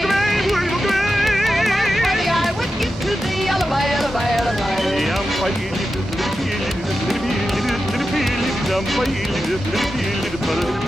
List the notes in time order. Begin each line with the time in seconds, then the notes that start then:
0.10 B0 B1 F#2, snare, crash
0.28 D1 B1 F#2, crash
0.39 B1 F#2
0.49 B0 B1 F#2, kick, crash
0.69 B0 B1 F#2, crash
0.78 B1 F#2
0.88 B0 B1 F#2, snare, crash
1.07 B0 B1 F#2, crash
1.17 B1 F#2
1.26 B0 B1 F#2, kick, crash
1.46 B0 B1 F#2, kick, crash
1.56 B1 F#2
1.65 B0 B1 F#2, snare, crash
1.85 B0 B1 F#2, crash
1.95 B1 F#2
2.04 D1 D2 A2 D3, kick, crash
2.23 D1 D2 A2, crash
2.34 D2 A2
2.44 D1 D2 A2, snare, crash
2.62 D1 D2 A2, crash
2.72 D2 A2
2.82 D1 D2 A2, kick, crash
3.01 D1 D2 A2, kick, crash
3.11 D2 A2
3.21 D1 D2 A2, snare, crash
3.41 F#1 D2 A2, crash
3.51 D2 A2
3.60 D1 D2 A2, kick, crash
3.80 D1 D2 A2, crash
3.90 D2 A2
3.99 D1 D2 A2, snare, crash
4.19 D1 D2 A2, crash
4.29 D2 A2
4.38 D1 D2 A2, kick, crash
4.58 D1 D2 A2, kick, crash
4.68 D2 A2
4.78 D1 D2 A2, snare, crash
4.96 A1 D2 A2, snare
5.06 D2 A2
5.16 B0 B1 F#2 B2, kick, crash
5.35 B0 B1 F#2, crash
5.45 B1 F#2
5.55 B0 B1 F#2, snare, crash
5.74 B0 B1 F#2, crash
5.84 B1 F#2
5.92 B0 B1 F#2, kick, crash
6.12 B0 B1 F#2, kick, crash
6.22 B1 F#2
6.31 B0 B1 F#2, snare, crash
6.52 D1 B1 F#2, crash
6.62 B1 F#2
6.71 B0 B1 F#2, kick, crash
6.90 B0 B1 F#2, crash
7.00 B1 F#2
7.10 B0 B1 F#2, snare, crash
7.30 B0 B1 F#2, crash
7.39 B1 F#2
7.49 B0 B1 F#2, kick, crash
7.69 B0 B1 F#2, kick, crash
7.78 B1 F#2
7.88 B0 B1 F#2, snare, crash
8.07 B0 B1 F#2, crash
8.16 B1 F#2
8.26 D1 D2 A2 D3, kick, crash
8.46 D1 D2 A2, crash
8.57 D2 A2
8.65 D1 D2 A2, snare, crash
8.85 D1 D2 A2, crash
8.95 D2 A2
9.04 D1 D2 A2, kick, crash
9.24 D1 D2 A2, kick, crash
9.35 D2 A2
9.44 D1 D2 A2, snare, crash
9.64 F#1 D2 A2, crash
9.74 D2 A2, snare
9.84 D1 D2 A2, kick, crash
10.03 D1 D2 A2, crash
10.14 D2 A2
10.22 D1 D2 A2, snare, crash
10.43 D1 D2 A2, crash
10.52 D2 A2
10.62 D1 D2 A2, kick, snare
10.81 D1 D2 A2, high tom